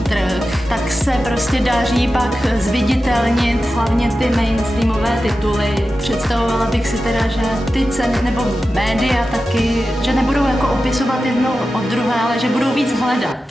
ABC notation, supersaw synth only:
X:1
M:4/4
L:1/16
Q:1/4=126
K:G#m
V:1 name="Supersaw synth"
[EAc]2 z [EAd]2 [EAc] [EAd]2 [EAe] [EAc] z [EAd] [EAc] [EAd] [EAc] [EAc] | [EGc]2 z [EGd]2 [EGc] [EGd]2 [EGe] [EGc] [EGB]2 [EGd]2 [EGd]2 | [EGc]2 z [EGd]2 [EGc] [EGd]2 [EGe] [EGc] [EGB]2 [EGd]2 [EGd]2 | [FAc]2 z [FAd]2 [FAc] [FAd]2 [FAe] [FAc] [FAc]2 [FAd]2 [FAd]2 |
[FAc]2 z [FAd]2 [FAc] [FAd]2 [FAe] [FAc] z [FAd] [FAc] [FAd] [FAc] [FAc] | [B,DGAd]16- | [B,DGAd]16 |]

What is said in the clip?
trh, tak se prostě daří pak zviditelnit hlavně ty mainstreamové tituly. Představovala bych si teda, že ty ceny nebo média taky, že nebudou jako opisovat jedno od druhé, ale že budou víc hledat.